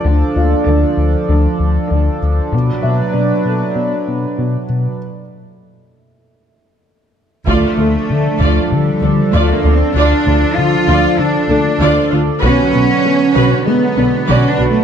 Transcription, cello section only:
0.05 0.57 D3 medium
0.67 1.19 D3 medium
1.29 1.81 D3 medium
1.91 2.42 D3 soft
2.52 3.04 B2 medium
3.14 3.66 B2 medium
3.76 4.28 B2 medium
4.37 4.90 B2 soft
7.47 8.67 A3 medium
8.71 9.33 G3 medium
9.32 9.53 A3 medium
9.53 9.74 A#3 medium
9.74 9.95 C4 medium
9.94 10.55 D4 medium
10.56 11.18 F4 medium
11.18 12.11 D4 medium
12.42 13.62 C#4 medium
13.66 14.28 B3 medium
14.28 14.48 C#4 medium
14.49 14.69 D4 medium
14.69 14.84 A3 medium

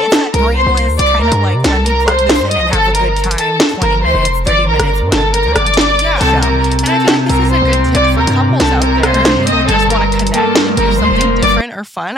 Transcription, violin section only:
0.00 0.11 A4 medium
0.00 0.11 A5 medium
0.34 0.54 A#4 medium
0.34 0.55 A#5 medium
0.56 0.76 C5 medium
0.56 0.76 C6 medium
0.99 1.20 D5 loud
0.99 1.20 D6 medium
1.21 1.42 A#4 medium
1.21 1.42 A#5 medium
1.64 1.85 A4 medium
1.64 1.85 A5 medium
1.86 2.06 A#4 medium
1.86 2.07 A#5 medium
2.08 2.49 C5 medium
2.08 2.49 C6 medium
2.51 2.72 D#5 medium
2.51 2.72 D#6 medium
2.73 2.93 A4 loud
2.73 2.94 A5 medium
2.95 3.16 A#4 medium
2.95 3.16 A#5 medium
3.39 3.59 A4 medium
3.39 3.59 A5 medium
3.81 4.02 A#4 medium
3.81 4.03 A#5 medium
4.03 4.24 C5 medium
4.03 4.24 C6 medium
4.47 4.67 D5 loud
4.47 4.68 D6 medium
4.68 4.89 A#4 medium
4.68 4.89 A#5 medium
5.12 5.33 A4 medium
5.12 5.33 A5 medium
5.34 5.55 A#4 medium
5.34 5.55 A#5 medium
5.56 6.17 D5 medium
5.56 6.17 D6 medium
6.21 6.41 A4 loud
6.21 6.42 A5 medium
6.42 6.63 A#4 medium
6.42 6.63 A#5 medium
6.86 7.07 A4 medium
6.86 7.07 A5 medium
7.29 7.50 A#4 medium
7.29 7.50 A#5 medium
7.51 7.72 C5 medium
7.51 7.72 C6 medium
7.95 8.15 D5 loud
7.95 8.16 D6 medium
8.17 8.37 A#4 medium
8.17 8.38 A#5 medium
8.60 8.80 A4 medium
8.60 8.81 A5 medium
8.81 9.02 A#4 medium
8.81 9.02 A#5 medium
9.04 9.44 C5 medium
9.04 9.45 C6 medium
9.47 9.67 D#5 medium
9.47 9.68 D#6 medium
9.68 9.89 A4 loud
9.68 9.89 A5 medium
9.91 10.11 A#4 medium
9.91 10.12 A#5 medium
10.34 10.55 A4 medium
10.34 10.55 A5 medium
10.77 10.98 A#4 medium
10.77 10.98 A#5 medium
10.99 11.20 C5 medium
10.99 11.20 C6 medium
11.43 11.61 D5 loud
11.43 11.61 D6 medium

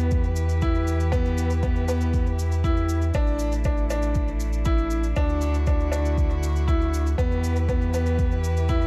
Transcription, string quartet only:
0.00 3.11 E3 medium
0.00 5.12 E4 medium
0.00 3.10 G4 medium
0.00 3.11 B4 medium
3.14 5.14 A3 medium
3.14 7.14 D4 medium
5.16 7.16 D3 medium
5.16 7.16 E4 medium
5.16 7.16 F#4 medium
7.18 8.87 E3 medium
7.18 8.87 E4 medium
7.18 8.87 G4 medium
7.18 8.87 B4 medium

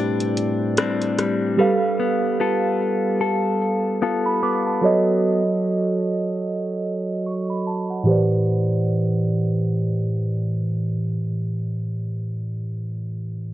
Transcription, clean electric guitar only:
0.00 1.59 A2 medium
0.00 0.77 G3 medium
0.00 0.77 C4 medium
0.00 0.78 D4 medium
0.78 1.18 G3 medium
0.78 1.68 C4 medium
0.78 2.40 D4 medium
1.18 1.58 G3 medium
1.59 4.83 G3 medium
2.00 2.39 B3 medium
2.40 4.01 B3 medium
2.40 4.01 F4 medium
2.40 3.20 A4 medium
3.21 4.03 A4 medium
4.02 4.42 B3 medium
4.02 4.93 F4 medium
4.02 5.43 A4 medium
4.43 5.42 B3 medium

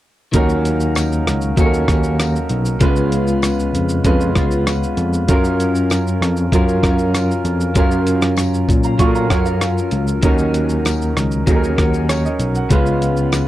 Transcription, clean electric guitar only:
0.32 1.55 D#3 medium
0.32 1.57 A#3 medium
0.36 1.59 C#4 medium
0.36 1.59 F#4 loud
1.56 1.88 D#3 medium
1.56 1.89 A#3 medium
1.56 1.88 C#4 medium
1.56 1.86 F#4 medium
1.87 2.83 A#3 medium
1.87 2.85 C#4 medium
1.87 2.81 F#4 medium
2.80 4.03 C#3 medium
2.80 4.04 G#3 medium
2.84 4.05 B3 medium
2.84 4.07 F4 loud
4.04 4.35 C#3 medium
4.04 4.36 G#3 medium
4.04 4.36 B3 medium
4.04 4.35 F4 medium
4.36 5.31 G#3 medium
4.36 5.29 B3 medium
4.36 5.31 F4 medium
5.30 6.53 C#4 loud
5.30 6.53 F4 medium
5.30 6.55 A#4 loud
6.52 6.83 F#3 medium
6.52 6.84 C#4 medium
6.52 6.84 F4 medium
6.52 6.81 A#4 medium
6.83 7.77 C#4 medium
6.83 7.77 F4 medium
6.83 7.80 A#4 medium
7.75 8.97 F#3 medium
7.75 8.99 C#4 loud
7.79 8.99 F4 loud
7.79 9.01 A#4 medium
8.98 9.29 F#3 medium
8.98 9.30 C#4 medium
8.98 9.31 F4 medium
9.02 9.29 A#4 medium
9.30 10.24 C#4 soft
9.30 10.24 F4 medium
9.30 10.27 A#4 medium
10.22 11.45 D#3 medium
10.22 11.47 C#4 medium
10.22 11.47 F#4 loud
10.27 11.48 A#4 medium
11.46 11.77 D#3 medium
11.46 11.78 C#4 medium
11.46 11.77 F#4 medium
11.46 11.75 A#4 medium
11.76 12.73 C#4 medium
11.76 12.71 F#4 soft
11.76 12.70 A#4 medium
12.69 13.47 C#3 medium
12.69 13.47 G#3 medium
12.69 13.47 B3 medium
12.75 13.47 F4 medium

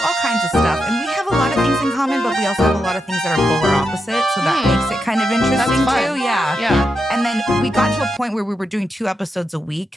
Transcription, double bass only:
0.54 0.76 D#2 medium
1.30 1.52 A#1 medium
1.56 1.78 A#1 medium
2.59 2.80 D#2 loud
3.36 3.57 A#1 medium
3.62 3.83 G1 medium
4.64 4.85 C2 medium
5.41 5.62 G1 medium
5.67 5.89 C2 medium
6.70 6.92 C#2 medium
7.48 7.70 G#1 medium
7.74 7.95 G#1 medium

